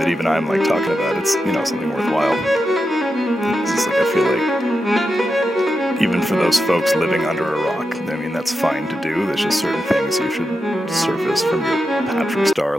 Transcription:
0.08 0.21 B3 medium
0.22 0.34 A#3 medium
0.34 0.47 G#3 medium
0.47 0.60 G3 medium
0.61 0.73 D#4 medium
0.75 0.86 E4 medium
0.87 0.98 A#4 medium
0.99 1.10 B4 medium
1.11 1.22 G#4 medium
1.22 1.33 G4 medium
1.33 1.46 E4 medium
1.46 1.58 D#4 medium
1.58 1.70 C#4 medium
1.70 1.82 B3 medium
1.83 1.95 A#3 medium
1.96 2.07 G#3 medium
2.08 2.19 D#4 medium
2.20 2.31 E4 medium
2.32 2.43 B4 medium
2.45 2.55 C#5 medium
2.55 2.66 A#4 medium
2.66 2.78 F#4 medium
2.77 2.89 E4 medium
2.89 3.02 D#4 medium
3.01 3.15 C#4 medium
3.14 3.27 B3 medium
3.27 3.40 A#3 medium
3.39 3.52 G#3 medium
3.53 3.66 D#4 medium
3.65 3.78 E4 medium
3.78 3.90 B4 medium
3.91 4.02 C#5 medium
4.02 4.14 A#4 medium
4.13 4.25 F#4 medium
4.25 4.37 E4 medium
4.37 4.49 D#4 medium
4.48 4.60 C#4 medium
4.61 4.72 B3 medium
4.70 4.83 A#3 medium
4.84 4.96 G#3 medium
4.96 5.08 F4 medium
5.08 5.20 F#4 medium
5.19 5.31 B4 medium
5.30 5.42 C#5 medium
5.42 5.55 A#4 medium
5.55 5.67 F#4 medium
5.67 5.79 D#4 medium
5.78 5.91 C#4 medium
5.90 6.03 B3 medium
6.03 6.16 A#3 medium
6.17 6.30 G#3 medium
6.30 6.42 F#3 medium
6.43 6.55 D#4 medium
6.56 6.68 E4 medium
6.68 6.80 B4 medium
6.81 6.93 C#5 medium
6.94 7.06 A#4 medium
7.05 7.17 F#3 medium
7.19 7.31 E4 medium
7.30 7.42 F#4 medium
7.42 7.55 A#4 medium
7.54 7.67 B4 medium
7.67 7.80 G#4 medium
7.79 8.55 B3 medium
8.58 8.71 C#4 medium
8.70 8.84 D#4 medium
8.84 8.97 E4 medium
8.95 9.10 C#4 medium
9.10 9.23 D#4 medium
9.24 9.37 C#4 medium
9.36 9.48 G#3 medium
9.50 9.61 D#4 medium
9.63 9.74 E4 medium
9.74 9.86 B4 medium
9.87 9.98 C#5 medium
9.98 10.10 A#4 medium
10.08 10.21 F#4 medium
10.21 10.34 D#4 medium
10.35 10.47 B3 medium
10.49 10.61 A#3 medium
10.62 10.74 G#3 medium
10.73 10.86 F#3 medium
10.88 11.00 E3 medium
11.02 11.13 E4 medium
11.17 11.27 F#4 medium
11.28 11.39 G#4 medium
11.39 11.50 A#4 medium
11.51 11.62 F#4 medium
11.63 11.73 E4 medium
11.73 11.85 D#4 medium
11.88 11.97 C#4 medium
11.99 12.09 B3 medium
12.11 12.21 A#3 medium
12.22 12.32 G#3 medium
12.35 12.45 G3 medium
12.47 12.53 D#4 medium

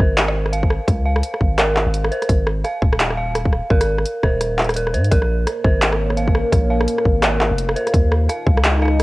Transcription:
0.00 0.79 G#1 loud
0.00 1.58 A#4 loud
0.00 0.17 C5 medium
0.18 clap loud
0.18 closed hi-hat medium
0.28 cross-stick medium
0.46 cross-stick soft
0.52 1.04 F5 medium
0.52 closed hi-hat medium
0.63 kick medium
0.70 cross-stick medium
0.88 1.22 C#2 loud
0.88 kick loud
0.88 cross-stick soft
0.88 closed hi-hat medium
1.05 1.22 F5 medium
1.16 cross-stick medium
1.23 closed hi-hat medium
1.34 cross-stick soft
1.41 1.85 G#1 loud
1.41 kick medium
1.58 2.10 A#4 loud
1.58 cross-stick medium
1.58 clap loud
1.58 closed hi-hat medium
1.76 cross-stick soft
1.76 clap medium
1.86 2.10 G#1 medium
1.94 closed hi-hat medium
2.04 cross-stick medium
2.11 2.28 C5 medium
2.11 closed hi-hat soft
2.22 cross-stick soft
2.22 closed hi-hat soft
2.29 2.64 G#1 loud
2.29 kick loud
2.29 closed hi-hat medium
2.47 cross-stick medium
2.64 3.16 F5 medium
2.64 cross-stick soft
2.64 closed hi-hat medium
2.82 3.62 D#1 loud
2.82 kick medium
2.93 cross-stick medium
3.00 clap loud
3.00 closed hi-hat medium
3.11 cross-stick medium
3.17 3.34 F5 medium
3.35 cross-stick medium
3.35 closed hi-hat medium
3.46 kick medium
3.53 cross-stick medium
3.70 4.05 G#1 loud
3.70 4.22 A#4 loud
3.70 kick loud
3.81 cross-stick medium
3.81 closed hi-hat medium
3.98 cross-stick medium
4.06 closed hi-hat medium
4.23 4.95 D#1 loud
4.23 4.40 C5 medium
4.23 kick medium
4.23 cross-stick medium
4.41 cross-stick medium
4.41 closed hi-hat medium
4.59 clap medium
4.59 closed hi-hat soft
4.62 closed hi-hat soft
4.64 closed hi-hat soft
4.69 cross-stick medium
4.69 closed hi-hat soft
4.74 4.93 A#4 medium
4.74 closed hi-hat soft
4.76 closed hi-hat medium
4.87 cross-stick medium
4.94 5.10 G#2 medium
4.94 5.10 C5 medium
4.94 closed hi-hat soft
5.04 closed hi-hat soft
5.11 5.46 A#1 loud
5.11 8.66 A#3 medium
5.11 5.63 A#4 loud
5.11 kick loud
5.11 closed hi-hat medium
5.20 8.98 A#4 medium
5.20 cross-stick medium
5.34 9.03 C#5 medium
5.47 cross-stick medium
5.47 closed hi-hat medium
5.59 9.03 F5 medium
5.64 6.44 G#1 loud
5.64 5.81 C5 medium
5.64 kick loud
5.64 cross-stick medium
5.82 clap loud
5.82 closed hi-hat medium
5.92 cross-stick medium
6.10 cross-stick soft
6.17 6.69 F5 medium
6.17 closed hi-hat medium
6.28 kick medium
6.35 cross-stick medium
6.52 6.87 A#1 loud
6.52 kick loud
6.52 cross-stick medium
6.52 closed hi-hat medium
6.70 6.87 F5 medium
6.81 cross-stick medium
6.88 closed hi-hat medium
6.98 cross-stick soft
7.05 7.50 G#1 loud
7.05 kick medium
7.23 7.75 A#4 loud
7.23 cross-stick medium
7.23 clap loud
7.23 closed hi-hat medium
7.41 cross-stick soft
7.41 clap medium
7.51 7.75 F1 medium
7.58 closed hi-hat medium
7.69 cross-stick medium
7.76 7.93 C5 medium
7.76 closed hi-hat soft
7.87 cross-stick medium
7.87 closed hi-hat soft
7.94 8.28 D#2 loud
7.94 9.03 D#4 medium
7.94 kick loud
7.94 closed hi-hat medium
8.06 9.03 D#5 medium
8.12 cross-stick medium
8.25 8.81 F5 medium
8.25 9.03 A#5 medium
8.25 cross-stick soft
8.25 closed hi-hat medium
8.47 9.03 C#2 loud
8.47 kick loud
8.57 cross-stick medium
8.64 clap loud
8.64 closed hi-hat medium
8.75 cross-stick soft
8.80 cross-stick soft
8.82 8.99 F5 medium
8.82 cross-stick soft
8.85 cross-stick soft
8.88 cross-stick soft

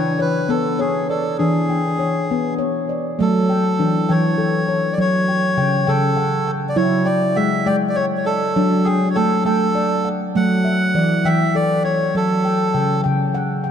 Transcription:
0.00 0.36 E3 medium
0.00 0.20 D4 medium
0.00 0.21 C#5 medium
0.00 0.80 G5 medium
0.19 0.51 B4 medium
0.19 0.78 C#5 medium
0.49 1.25 B3 medium
0.49 0.80 A4 medium
0.79 1.08 G#4 medium
0.79 1.39 C#5 medium
1.09 1.37 A4 medium
1.09 1.99 D5 medium
1.38 2.16 E3 medium
1.38 1.99 D4 medium
1.38 2.54 G#4 medium
1.70 2.59 G5 medium
1.99 2.57 C#5 medium
2.31 3.06 B3 medium
2.59 3.19 C#5 medium
2.89 3.49 D5 medium
3.19 3.71 F#3 medium
3.19 3.79 A3 medium
3.19 4.12 A4 medium
3.49 4.08 G5 medium
3.79 4.05 E3 medium
3.79 4.69 D4 medium
4.09 4.85 E3 medium
4.09 4.95 C#5 medium
4.09 4.68 G5 medium
4.38 5.28 A4 medium
4.69 5.28 C#5 medium
4.93 4.99 D5 medium
4.98 5.58 F#3 medium
4.98 5.92 C#5 medium
5.28 5.57 G5 medium
5.58 5.83 C#3 medium
5.58 5.86 G5 medium
5.87 6.64 C#3 medium
5.87 6.51 A4 medium
5.87 6.46 G5 medium
6.17 7.07 F#5 medium
6.47 7.04 G5 medium
6.69 6.77 D5 medium
6.76 7.28 F#3 medium
6.76 7.36 E4 medium
6.76 7.08 C#5 medium
7.05 7.37 D5 medium
7.05 7.65 G5 medium
7.36 7.62 G#3 medium
7.36 7.67 E5 medium
7.36 8.26 F#5 medium
7.66 8.43 G#3 medium
7.66 7.76 D5 medium
7.66 8.26 G5 medium
7.89 7.96 D5 medium
7.95 8.06 C#5 medium
7.95 8.86 C#5 medium
8.17 8.25 C#5 medium
8.25 8.87 A4 medium
8.25 8.86 D5 medium
8.56 9.07 F#3 loud
8.56 9.16 D4 medium
8.85 9.09 G#4 medium
8.85 9.15 G5 medium
9.10 9.16 C#5 medium
9.15 9.42 A3 medium
9.15 9.44 A4 medium
9.15 9.45 G5 medium
9.45 10.22 A3 medium
9.45 10.09 A4 medium
9.45 10.06 G5 medium
9.75 10.65 D5 medium
10.05 10.65 F#5 medium
10.35 10.86 F#3 medium
10.35 10.95 A3 medium
10.35 11.28 F#5 loud
10.65 11.55 E5 medium
10.95 11.20 E3 medium
10.95 11.85 D5 medium
11.25 12.02 E3 medium
11.25 11.56 E5 medium
11.25 11.85 G5 medium
11.55 12.45 A4 medium
11.55 11.83 D5 medium
11.84 12.15 C#5 medium
11.84 12.45 C#5 medium
12.15 12.75 F#3 medium
12.15 13.01 A4 medium
12.45 12.73 G5 medium
12.74 13.00 C#3 medium
12.74 13.03 G5 medium
13.04 13.71 C#3 medium
13.04 13.63 G5 medium
13.34 13.71 F#5 medium
13.64 13.71 G5 medium

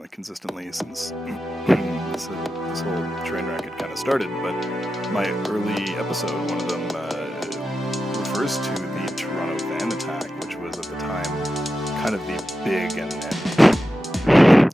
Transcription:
0.49 3.76 E2 medium
0.49 3.76 E3 medium
0.49 3.76 B3 medium
0.49 3.76 G4 medium
0.49 7.07 B4 medium
0.49 kick loud
0.80 kick medium
0.80 closed hi-hat soft
0.90 closed hi-hat medium
1.31 closed hi-hat medium
1.52 closed hi-hat soft
1.63 closed hi-hat soft
1.73 closed hi-hat medium
1.93 closed hi-hat soft
2.14 kick loud
2.14 closed hi-hat medium
2.46 kick loud
2.46 closed hi-hat soft
2.55 closed hi-hat medium
2.97 closed hi-hat medium
3.18 closed hi-hat soft
3.29 closed hi-hat soft
3.38 closed hi-hat medium
3.59 kick loud
3.59 closed hi-hat soft
3.80 7.07 B2 medium
3.80 7.07 F#3 medium
3.80 10.38 D4 medium
3.80 7.07 A4 medium
3.80 kick loud
3.80 closed hi-hat medium
4.11 kick loud
4.11 closed hi-hat soft
4.21 closed hi-hat medium
4.62 closed hi-hat medium
4.83 closed hi-hat soft
4.94 closed hi-hat soft
5.04 closed hi-hat medium
5.25 closed hi-hat soft
5.45 kick loud
5.45 closed hi-hat medium
5.77 kick loud
5.77 closed hi-hat soft
5.87 closed hi-hat medium
6.28 closed hi-hat medium
6.49 closed hi-hat soft
6.60 closed hi-hat soft
6.69 closed hi-hat medium
6.90 kick loud
6.90 closed hi-hat soft
7.11 10.38 C3 medium
7.11 10.38 G3 medium
7.11 10.38 E4 medium
7.11 10.38 C5 medium
7.11 kick loud
7.11 closed hi-hat medium
7.42 kick loud
7.42 closed hi-hat soft
7.52 closed hi-hat medium
7.93 closed hi-hat medium
8.14 closed hi-hat soft
8.25 closed hi-hat soft
8.35 closed hi-hat medium
8.56 closed hi-hat soft
8.76 kick loud
8.76 closed hi-hat medium
9.08 kick medium
9.08 closed hi-hat soft
9.18 closed hi-hat medium
9.59 closed hi-hat medium
9.80 closed hi-hat soft
9.91 closed hi-hat soft
10.00 closed hi-hat medium
10.21 kick medium
10.21 closed hi-hat soft
10.42 13.69 D2 medium
10.42 13.69 D3 medium
10.42 13.69 A3 medium
10.42 13.69 F#4 medium
10.42 13.69 A4 medium
10.42 kick loud
10.42 closed hi-hat medium
10.73 kick medium
10.73 closed hi-hat soft
10.83 closed hi-hat medium
11.24 closed hi-hat medium
11.45 closed hi-hat soft
11.56 closed hi-hat soft
11.66 closed hi-hat medium
11.87 closed hi-hat soft
12.07 kick loud
12.07 closed hi-hat medium
12.39 kick medium
12.39 closed hi-hat soft
12.49 closed hi-hat medium
12.90 closed hi-hat medium
13.11 closed hi-hat soft
13.22 closed hi-hat soft
13.31 snare medium
13.31 closed hi-hat medium
13.45 snare medium
13.52 kick medium
13.52 closed hi-hat soft
13.59 snare medium
13.73 14.48 E2 medium
13.73 14.48 E3 medium
13.73 14.48 B3 medium
13.73 14.48 G4 medium
13.73 14.48 B4 medium
13.73 kick medium
13.73 snare soft
13.73 closed hi-hat medium
14.04 closed hi-hat medium
14.14 kick medium
14.14 snare soft
14.14 closed hi-hat medium

